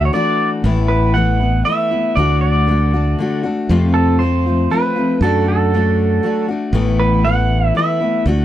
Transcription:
Already playing: A3 D4 F#4
0.05 C#5
0.13 E3 A3 D4 F#4 D5
0.64 A1 A2 E3 A3 B3 E4
0.88 B4
1.14 E3 A3 B3 E4 F#5
1.40 A3 B3 E4
1.65 E3 A3 B3 E4 E5
1.91 A3 B3 E4
2.16 D2 D3 A3 D4 F#4 D5
2.41 D5
2.67 D3 A3 D4 F#4
2.93 A3 D4 F#4
3.19 D3 A3 D4 F#4
3.43 A3 D4 F#4
3.69 F2 C3 F3 A3 C4 F4
3.94 A4
4.19 F3 A3 C5
4.23 C4 F4
4.46 F3 A3 C4 F4
4.70 F3 A3 C4 F4 B4
4.96 F3 A3 C4 F4
5.21 F#2 F#3 A3 D4 F#4 A4
5.48 A4
5.73 F#3 A3 D4 F#4
6.23 F#3 A3 D4 F#4
6.48 D4 F#4
6.52 A3
6.73 A1 A2 E3 A3 B3 E4
7.00 B4
7.25 E3 A3 B3 E4 F#5
7.67 E5
7.75 E3 A3 B3 E4 E5
8.00 A3 B3 E4
8.26 D2 D3 A3 D4 F#4

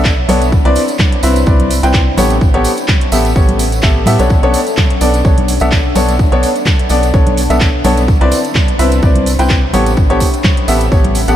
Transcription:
Already playing: B1 D4 C#5 A5 B5
0.05 kick, clap, tambourine
0.29 B1 B3 D4 A4 C#5, open hi-hat, tambourine, high conga
0.42 closed hi-hat, tambourine
0.52 kick, tambourine
0.62 C2 C4 E4 B4 C5 D5, closed hi-hat
0.75 open hi-hat, tambourine
0.88 E5, closed hi-hat, tambourine
0.99 kick, clap, tambourine, high conga
1.12 closed hi-hat
1.23 C2 C4 E4 B4 E5, open hi-hat, tambourine
1.36 closed hi-hat, tambourine
1.46 C2 C4 E4 B4 D5, kick, tambourine
1.60 closed hi-hat, high conga
1.71 open hi-hat, tambourine
1.83 C2 C4 E4 B4 G5, closed hi-hat, tambourine
1.94 kick, clap, tambourine
2.18 A1 B3 C#4 G4 A4 C#5, open hi-hat, tambourine, high conga
2.30 closed hi-hat, tambourine
2.41 A4, kick, tambourine
2.54 A1 B3 G4 A4 C#5, closed hi-hat
2.64 open hi-hat, tambourine
2.77 closed hi-hat, tambourine
2.84 G5, clap, tambourine
2.89 kick, high conga
3.01 closed hi-hat
3.12 A1 B3 G4 A4 E5, open hi-hat, tambourine
3.25 closed hi-hat, tambourine
3.36 B3 G4 A4 C#5, kick, tambourine
3.48 closed hi-hat, high conga
3.59 open hi-hat, tambourine
3.72 closed hi-hat, tambourine
3.82 A1 B3 G4 A4 E5, kick, clap, tambourine
4.06 A2 B3 G4 A4 E5, open hi-hat, tambourine, high conga
4.19 B1 B3 D4 A4 C#5, closed hi-hat, tambourine
4.29 D4, kick, tambourine
4.35 C#5
4.43 B1 B3 D4 A4 C#5, closed hi-hat
4.54 open hi-hat, tambourine
4.67 closed hi-hat, tambourine
4.71 A5
4.77 kick, clap, tambourine, high conga
4.90 closed hi-hat
5.01 B1 B3 D4 A4 D5, open hi-hat, tambourine
5.14 closed hi-hat, tambourine
5.25 B1 B3 D4 A4 C#5, kick, tambourine
5.38 closed hi-hat, high conga
5.48 open hi-hat, tambourine
5.60 B1 B3 D4 A4 E5, closed hi-hat, tambourine
5.72 kick, clap, tambourine
5.95 B1 B3 D4 A4 C#5, open hi-hat, tambourine, high conga
6.09 closed hi-hat, tambourine
6.19 kick, tambourine
6.32 B1 B3 D4 A4 C#5, closed hi-hat
6.43 open hi-hat, tambourine
6.56 closed hi-hat, tambourine
6.66 kick, clap, tambourine, high conga
6.79 closed hi-hat
6.89 B1 B3 D4 A4 D5, open hi-hat, tambourine
7.03 closed hi-hat, tambourine
7.13 B1 B3 D4 A4 C#5, kick, tambourine
7.27 closed hi-hat, high conga
7.37 open hi-hat, tambourine
7.50 B1 B3 D4 A4 E5, closed hi-hat, tambourine
7.60 kick, clap, tambourine
7.84 B1 B3 D4 A4 C#5, open hi-hat, tambourine, high conga
7.97 closed hi-hat, tambourine
8.08 kick, tambourine
8.21 C2 C4 E4 B4 C5 D5, closed hi-hat
8.31 open hi-hat, tambourine
8.44 closed hi-hat, tambourine
8.55 B5, kick, clap, tambourine, high conga
8.68 closed hi-hat
8.76 C2 C4 E4 B4 E5, open hi-hat, tambourine
8.92 closed hi-hat, tambourine
9.02 C4 E4 B4 D5, kick, tambourine
9.15 closed hi-hat, high conga
9.26 open hi-hat, tambourine
9.39 C2 C4 E4 B4 G5, closed hi-hat, tambourine
9.49 kick, clap, tambourine
9.73 A1 B3 C#4 G4 A4 C#5, open hi-hat, tambourine, high conga
9.82 A4
9.86 closed hi-hat, tambourine
9.97 kick, tambourine
10.10 A1 B3 G4 A4 C#5, closed hi-hat
10.20 kick, open hi-hat, tambourine
10.34 closed hi-hat, tambourine
10.39 G5
10.44 kick, clap, tambourine, high conga
10.57 closed hi-hat
10.68 A1 B3 G4 A4 E5, open hi-hat, tambourine
10.81 closed hi-hat, tambourine
10.92 B3 G4 A4 C#5, kick, tambourine
11.04 closed hi-hat, high conga
11.15 open hi-hat, tambourine
11.28 A1 B3 G4 A4 F#5, closed hi-hat, tambourine

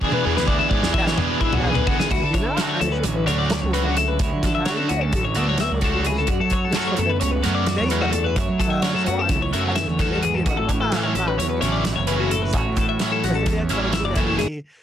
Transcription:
0.00 E2 E3 B3 D4 G#4, kick
0.04 D4
0.12 B4, high tom
0.24 E2 B3 D4 G#4
0.37 D2 B4, snare
0.48 E3 B3 D4 G#4 D5, kick
0.59 E5
0.70 G#2 B3 D4 G#4 D5, kick
0.83 E2, snare
0.93 E3 B3 D4 G#4 E5, kick
1.07 C#5, snare
1.17 B2 B3 D4 G#4 D5, mid tom
1.29 B4
1.39 G#2 E3 B3 D4 E4, kick
1.44 G#4
1.53 B1 F#4, floor tom
1.63 F#2 G#4
1.75 B4, floor tom
1.86 E2 E3 B3 D4 F#4 G#4, kick
2.00 G#4, snare
2.11 D2 E4 F#4, muted overdriven electric guitar stroke, kick, crash
2.23 D3 A4
2.33 D3 C#5, muted overdriven electric guitar stroke, kick, closed hi-hat
2.46 A4
2.57 D3 F#3 A3 D4 F#4, snare, closed hi-hat
2.69 C#5
2.79 D2 C#4 A4, muted overdriven electric guitar stroke, closed hi-hat
2.92 B4
3.03 A1 A2 C#5, muted overdriven electric guitar stroke, closed hi-hat
3.15 B4
3.26 D2 D3 F#3 A3 D4 F#4 C#5, closed hi-hat
3.39 D5
3.50 muted overdriven electric guitar stroke, snare, closed hi-hat
3.62 C#2 C#5
3.73 D3 F#3 A3 D4 F#4 B4, closed hi-hat
3.85 F#4
3.97 D2 E4 A4, muted overdriven electric guitar stroke, snare, closed hi-hat
4.08 B4
4.19 D2 E4 C#5, muted overdriven electric guitar stroke, kick, closed hi-hat
4.33 D3
4.43 D3 A4, muted overdriven electric guitar stroke, kick, snare, closed hi-hat
4.55 E5
4.65 D3 F#3 A3 D4 F#4 C#5, snare, closed hi-hat
4.77 A4
4.89 D2 C#4 F#4, muted overdriven electric guitar stroke, closed hi-hat
5.01 A4
5.12 A1 A2, muted overdriven electric guitar stroke, kick, closed hi-hat
5.25 C#5
5.35 D2 D3 F#3 A3 D4 F#4 E5, closed hi-hat
5.49 C#5
5.58 E5, muted overdriven electric guitar stroke, snare, closed hi-hat
5.71 C#2 D5
5.81 D3 F#3 A3 D4 F#4 A4, kick, closed hi-hat
6.05 D2 G#4, muted overdriven electric guitar stroke, closed hi-hat
6.09 E4
6.18 A4
6.27 F#2 D4 F#4, muted overdriven electric guitar stroke, kick, closed hi-hat
6.40 F#3 E4 A4
6.50 F#3 C#5, muted overdriven electric guitar stroke, kick, closed hi-hat
6.65 A4
6.72 F#3 A3, snare, closed hi-hat
6.77 C#4 F#4
6.87 C#5
6.97 F#2 B3 A4, muted overdriven electric guitar stroke, closed hi-hat
7.10 B4
7.20 C#2 C#3 C#5, muted overdriven electric guitar stroke, closed hi-hat
7.31 B4
7.43 F#2 F#3 A3 C#4 F#4 C#5, snare, closed hi-hat
7.55 D5
7.66 F#3, muted overdriven electric guitar stroke, snare, closed hi-hat
7.78 E2 C#5
7.89 A3 C#4 F#4 B4, closed hi-hat
7.93 F#3
8.01 F#4
8.12 F#2 D4 A4, muted overdriven electric guitar stroke, closed hi-hat
8.24 E4 B4
8.36 F#2 E4 C#5, muted overdriven electric guitar stroke, kick, closed hi-hat
8.49 F#3
8.59 F#3 A4, muted overdriven electric guitar stroke, kick, closed hi-hat
8.70 E5
8.82 F#3 A3 C#4 F#4 C#5, snare, closed hi-hat
8.95 A4
9.06 F#2 B3 F#4, muted overdriven electric guitar stroke, closed hi-hat
9.19 A4
9.29 C#2 C#3, muted overdriven electric guitar stroke, kick, snare, closed hi-hat
9.42 C#5
9.53 F#2 F#3 A3 C#4 F#4 E5, closed hi-hat
9.66 C#5
9.76 E2 E5, muted overdriven electric guitar stroke, snare, closed hi-hat
9.88 E2 C#5
9.99 F#2 F#3 A3 C#4 F#4 A4, kick, snare, closed hi-hat
10.23 G#2 G#4, muted overdriven electric guitar stroke, closed hi-hat
10.34 A4
10.45 A1 A2 F#4, muted overdriven electric guitar stroke, kick, closed hi-hat
10.57 A2 A4
10.68 E3 C#5, muted overdriven electric guitar stroke, kick, closed hi-hat
10.81 A4
10.92 E3 F#3 A3 C#4 E4, snare, closed hi-hat
11.03 C#5
11.15 A1 C#4 A4, muted overdriven electric guitar stroke, closed hi-hat
11.28 B4
11.38 E2 C#5, muted overdriven electric guitar stroke, closed hi-hat
11.49 B4
11.61 A1 E3 F#3 A3 C#4 E4 C#5, closed hi-hat
11.72 D5
11.85 E3, muted overdriven electric guitar stroke, snare, closed hi-hat
11.96 F#1 C#5
12.07 E3 A3 C#4 E4 B4, closed hi-hat
12.11 F#3
12.20 F#4
12.31 A2 E4 A4, muted overdriven electric guitar stroke, closed hi-hat
12.42 B4
12.53 A1 A2 F#4 C#5, muted overdriven electric guitar stroke, kick, closed hi-hat
12.66 A2
12.76 E3 A4, muted overdriven electric guitar stroke, kick, closed hi-hat
12.89 E5
12.99 E3 F#3 A3 C#4 E4 C#5, snare, closed hi-hat
13.12 A4
13.24 A1 C#4 F#4, muted overdriven electric guitar stroke, snare, closed hi-hat
13.35 A4
13.46 E2, muted overdriven electric guitar stroke, kick, snare, closed hi-hat
13.58 C#5
13.69 A1 E3 F#3 A3 C#4 E4 E5, closed hi-hat
13.81 C#5
13.93 E3 E5, muted overdriven electric guitar stroke, snare, closed hi-hat
14.05 F#1 D5
14.15 E3 F#3 A3 C#4 E4 A4, kick, closed hi-hat
14.38 A2 D4 G#4, muted overdriven electric guitar stroke, snare, closed hi-hat

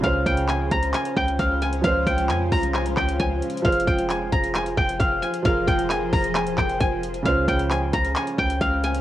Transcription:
Already playing: G#5 A#5
0.01 C#2 C#3 G#3 C#4 F4 C5 F5, kick, closed hi-hat
0.06 C5
0.26 C#2 G5, kick, closed hi-hat
0.37 closed hi-hat
0.49 G#5, clap, closed hi-hat
0.71 C#2 A#5, kick, closed hi-hat
0.83 closed hi-hat
0.94 G#5, clap, closed hi-hat
1.05 closed hi-hat
1.16 C#2 G5, kick
1.28 closed hi-hat
1.39 C#2 F5, kick, closed hi-hat
1.62 G#5, closed hi-hat
1.73 closed hi-hat
1.81 C#2 F3 C#4 F4 F5, kick, closed hi-hat
1.87 C5
2.07 C#2 G5, kick, closed hi-hat
2.18 closed hi-hat
2.29 F2 G#5, clap, closed hi-hat
2.52 C2 A#5, kick, open hi-hat
2.63 closed hi-hat
2.74 G#5, clap, closed hi-hat
2.86 closed hi-hat
2.97 C#2 G5, kick, clap
3.09 closed hi-hat
3.19 C#2 G#5, kick, closed hi-hat
3.42 closed hi-hat
3.50 closed hi-hat
3.57 closed hi-hat
3.62 F1 F3 F4 G#4 C5 F5, kick, closed hi-hat
3.68 C5
3.72 closed hi-hat
3.80 closed hi-hat
3.87 F1 G5, kick, closed hi-hat
3.98 closed hi-hat
4.10 G#5, clap, closed hi-hat
4.32 F1 A#5, kick, closed hi-hat
4.44 closed hi-hat
4.55 G#5, clap, closed hi-hat
4.66 closed hi-hat
4.77 F1 G5, kick
4.89 closed hi-hat
5.00 F1 F5, kick, closed hi-hat
5.22 G#5, closed hi-hat
5.34 closed hi-hat
5.43 F1 F3 F4 G#4 F5, kick, closed hi-hat
5.48 A#4
5.67 F1 G5, kick, closed hi-hat
5.79 closed hi-hat
5.90 G#5, clap, closed hi-hat
6.13 F1 A#5, kick, open hi-hat
6.24 closed hi-hat
6.35 G#5, clap, closed hi-hat
6.47 E1, closed hi-hat
6.58 F1 G5, kick, clap
6.69 closed hi-hat
6.80 F1 G#5, kick, closed hi-hat
7.03 closed hi-hat
7.14 closed hi-hat
7.23 C#2 C#3 G#3 C#4 F4 C5 F5, kick, closed hi-hat
7.28 C5
7.48 C#2 G5, kick, closed hi-hat
7.59 closed hi-hat
7.71 G#5, clap, closed hi-hat
7.93 C#2 A#5, kick, closed hi-hat
8.05 closed hi-hat
8.16 G#5, clap, closed hi-hat
8.27 closed hi-hat
8.38 C#2 G5, kick
8.50 closed hi-hat
8.61 C#2 F5, kick, closed hi-hat
8.84 G#5, closed hi-hat
8.95 closed hi-hat

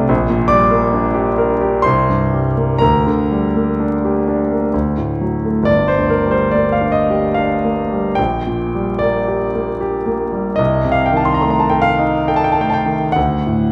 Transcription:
Already playing: C3 A3 D4 A4 D5 A5 A6
0.09 A#1
0.29 A#2
0.48 G3 D5 D6
0.71 A#3
0.93 D4
1.14 G4
1.38 A#4
1.61 G4
1.82 C2 C5 C6
2.09 G2
2.33 G3
2.57 A#3
2.78 D2 A#4 A#5
3.07 D3
3.31 G3
3.56 A#3
3.80 D4
4.05 G4
4.28 D4
4.51 A#3
4.74 D2
4.98 A2
5.21 F#3
5.45 A3
5.63 G1 D5
5.88 C5
5.98 D2
6.10 A#4
6.26 G3
6.31 C5
6.51 A#3 D5
6.72 F5
6.81 D4
6.92 D#5
7.10 G4
7.34 D4 F5
7.64 A#3
7.92 G3
8.15 A#1 G5
8.47 A#2
8.75 G3
8.99 A#3 D5
9.28 G4
9.55 A#3
9.81 G4
10.06 A#3
10.32 G3
10.56 C2 D#5
10.85 C3
10.92 F5
11.06 G5
11.12 D#3
11.17 A5
11.25 C6
11.34 A#5
11.41 A3 C6
11.50 A#5
11.60 A5
11.70 A4 G5
11.82 F5
11.99 D#4
12.28 A4 G5
12.36 A5
12.44 G5
12.52 A5
12.57 A3
12.61 G5
12.70 G5 A5
12.86 D#3
13.12 D2 F#5
13.47 A2

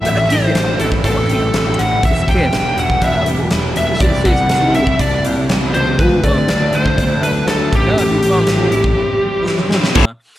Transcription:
Already playing: E4 E5
0.05 A1 A2, closed hi-hat
0.29 A1 G3 C5, closed hi-hat
0.54 A1 C4, snare, closed hi-hat
0.79 A1 E4 A4, closed hi-hat
0.92 kick
1.04 A1 C4 A4, kick, closed hi-hat
1.29 A1 G3, closed hi-hat
1.54 A1 E3, snare, closed hi-hat
1.79 A1 C4 F#5, closed hi-hat
2.03 E1 E2 E5, kick, closed hi-hat
2.28 E1 G3 G5, kick, closed hi-hat
2.53 E1 B3, snare, closed hi-hat
2.78 E1 E4 F#5, closed hi-hat
2.90 kick
3.02 E1 B3 E5, kick, closed hi-hat
3.26 E1 G3, closed hi-hat
3.51 E1 E3, snare, closed hi-hat
3.76 E1 B3 E5, closed hi-hat
4.00 C2 C3 D5, kick, closed hi-hat
4.25 C2 G3 F#5, kick, closed hi-hat
4.49 C2 D4, snare, closed hi-hat
4.74 C2 E4 E5, closed hi-hat
4.87 kick
4.99 C2 D4 D5, kick, closed hi-hat
5.24 C2 G3, closed hi-hat
5.49 C2 E3, snare, closed hi-hat
5.73 C#2 D4 C5, closed hi-hat
5.99 D2 D3 B4, kick, closed hi-hat
6.23 D2 A3 D5, kick, closed hi-hat
6.48 D2 D4, snare, closed hi-hat
6.73 D2 E4 C5, closed hi-hat
6.86 kick
6.98 D2 D4, kick, closed hi-hat
7.22 D2 A3 B4, closed hi-hat
7.47 D2 F#3 A4, snare, closed hi-hat
7.72 A1 A2 G4, kick, closed hi-hat
7.97 A1 A2, closed hi-hat
8.22 A1 G3, closed hi-hat
8.47 A1 C4, snare, closed hi-hat
8.72 A1 E4, closed hi-hat
8.84 kick
8.97 C4
9.21 G3
9.46 E3, snare
9.71 C4, snare
9.84 snare
9.95 A1 A2 E3 A3, kick, crash

